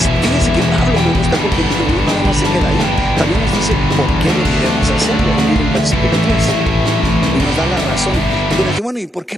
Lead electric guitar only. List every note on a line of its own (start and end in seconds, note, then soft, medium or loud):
0.06 0.75 E5 loud
0.78 0.96 E5 loud
0.96 1.33 G5 loud
2.09 2.27 G5 medium
2.27 2.45 B5 loud
2.46 2.82 A5 loud
2.80 3.14 G5 medium
5.00 5.48 D5 loud
5.48 5.73 F5 loud
5.75 6.99 E5 medium
7.77 7.96 E5 loud
7.96 8.13 G5 medium
8.13 8.67 E5 medium
8.69 8.80 A4 medium